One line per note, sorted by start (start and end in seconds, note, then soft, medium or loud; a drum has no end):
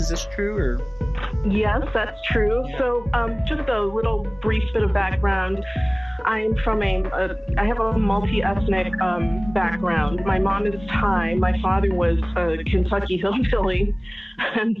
0.00 0.27 E1 loud
0.00 0.14 D5 medium
0.14 0.75 C#5 medium
0.14 clap loud
0.14 closed hi-hat medium
0.25 0.43 G#1 loud
0.36 closed hi-hat medium
0.42 0.57 E1 loud
0.58 0.99 E1 loud
0.58 closed hi-hat medium
0.79 0.99 B4 medium
0.79 closed hi-hat medium
1.01 1.32 F#1 loud
1.01 1.31 B4 loud
1.01 closed hi-hat medium
1.22 closed hi-hat medium
1.33 1.56 F#1 loud
1.33 1.43 A4 medium
1.44 1.64 B4 medium
1.44 closed hi-hat medium
1.51 1.65 F#2 loud
1.51 cross-stick medium
1.51 closed hi-hat medium
1.58 closed hi-hat medium
1.66 2.07 F#1 loud
1.66 2.06 C#5 medium
1.66 closed hi-hat medium
1.87 clap loud
1.87 closed hi-hat medium
2.09 2.28 E5 medium
2.09 closed hi-hat medium
2.30 3.03 F#1 loud
2.30 2.71 F#5 medium
2.30 closed hi-hat soft
2.36 closed hi-hat soft
2.41 closed hi-hat medium
2.47 closed hi-hat medium
2.52 closed hi-hat medium
2.73 3.04 B4 loud
2.73 closed hi-hat medium
2.95 closed hi-hat medium
3.06 3.37 F#1 loud
3.06 3.26 C#5 medium
3.17 closed hi-hat medium
3.28 3.47 E5 medium
3.28 cross-stick medium
3.38 4.00 F#1 loud
3.38 open hi-hat medium
3.49 3.59 D5 medium
3.60 4.21 C#5 medium
3.60 clap loud
3.60 closed hi-hat medium
3.82 closed hi-hat medium
4.03 4.44 F#1 loud
4.03 closed hi-hat medium
4.25 4.44 B4 medium
4.25 closed hi-hat medium
4.46 4.77 B1 loud
4.46 4.77 B4 loud
4.46 closed hi-hat medium
4.68 closed hi-hat medium
4.78 5.10 B1 loud
4.78 4.88 A4 medium
4.89 5.09 B4 medium
4.89 closed hi-hat medium
4.97 cross-stick medium
4.97 closed hi-hat medium
5.04 closed hi-hat medium
5.11 5.73 B1 loud
5.11 5.52 C#5 medium
5.11 closed hi-hat medium
5.33 clap loud
5.33 closed hi-hat medium
5.54 5.74 E5 medium
5.54 closed hi-hat medium
5.76 6.17 B1 loud
5.76 6.16 F#5 medium
5.76 closed hi-hat soft
5.81 closed hi-hat soft
5.86 closed hi-hat medium
5.92 closed hi-hat medium
5.97 closed hi-hat medium
6.19 6.49 B4 loud
6.19 closed hi-hat medium
6.40 closed hi-hat medium
6.51 6.82 E1 loud
6.51 6.71 C#5 medium
6.62 closed hi-hat medium
6.69 6.93 E5 medium
6.69 cross-stick medium
6.69 closed hi-hat medium
6.76 closed hi-hat medium
6.84 7.18 E1 loud
6.84 closed hi-hat medium
6.94 7.04 D5 medium
7.05 7.66 C#5 medium
7.05 clap loud
7.05 closed hi-hat medium
7.16 7.34 G#1 loud
7.27 closed hi-hat medium
7.32 7.48 E1 loud
7.48 7.90 E1 loud
7.48 closed hi-hat medium
7.70 7.90 B4 medium
7.70 closed hi-hat medium
7.92 8.23 F#1 loud
7.92 9.63 F#3 medium
7.92 8.22 B4 loud
7.92 closed hi-hat medium
8.13 9.41 G#3 medium
8.13 closed hi-hat medium
8.24 8.47 F#1 loud
8.24 8.34 A4 medium
8.35 9.21 A3 medium
8.35 8.54 B4 medium
8.35 closed hi-hat medium
8.42 8.56 F#2 loud
8.42 cross-stick medium
8.42 closed hi-hat medium
8.49 closed hi-hat medium
8.56 8.98 F#1 loud
8.56 10.29 C#4 loud
8.56 8.97 C#5 medium
8.56 closed hi-hat medium
8.78 10.50 F#4 medium
8.78 clap loud
8.78 closed hi-hat medium
8.99 9.19 E5 medium
8.99 closed hi-hat medium
9.21 9.94 F#1 loud
9.21 10.07 A3 medium
9.21 9.62 F#5 medium
9.21 closed hi-hat soft
9.26 closed hi-hat soft
9.32 closed hi-hat medium
9.37 closed hi-hat medium
9.42 9.85 G#3 medium
9.42 closed hi-hat medium
9.64 11.42 F#3 medium
9.64 9.95 B4 loud
9.64 closed hi-hat medium
9.86 11.14 G#3 medium
9.86 closed hi-hat medium
9.97 10.28 F#1 loud
9.97 10.16 C#5 medium
10.07 10.93 A3 medium
10.07 closed hi-hat medium
10.18 10.38 E5 medium
10.18 cross-stick medium
10.29 10.91 F#1 loud
10.29 13.19 C#4 medium
10.29 open hi-hat medium
10.40 10.50 D5 medium
10.50 12.94 F#4 medium
10.50 11.11 C#5 loud
10.50 clap loud
10.50 closed hi-hat medium
10.73 closed hi-hat medium
10.94 11.35 F#1 loud
10.94 14.27 A3 medium
10.94 closed hi-hat medium
11.15 11.42 G#3 medium
11.15 11.35 B4 medium
11.15 closed hi-hat medium
11.37 11.68 B1 loud
11.37 closed hi-hat medium
11.58 closed hi-hat medium
11.69 12.00 B1 loud
11.80 closed hi-hat medium
11.87 cross-stick loud
11.87 closed hi-hat medium
11.94 closed hi-hat medium
12.02 12.64 B1 loud
12.02 closed hi-hat medium
12.23 clap loud
12.23 closed hi-hat medium
12.45 closed hi-hat medium
12.66 13.08 B1 loud
12.66 closed hi-hat soft
12.72 closed hi-hat soft
12.77 closed hi-hat medium
12.83 closed hi-hat medium
12.88 closed hi-hat medium
13.10 closed hi-hat medium
13.31 closed hi-hat medium
13.42 13.73 E1 loud
13.53 closed hi-hat medium
13.60 cross-stick medium
13.60 closed hi-hat medium
13.67 closed hi-hat medium
13.74 13.96 E1 loud
13.74 closed hi-hat medium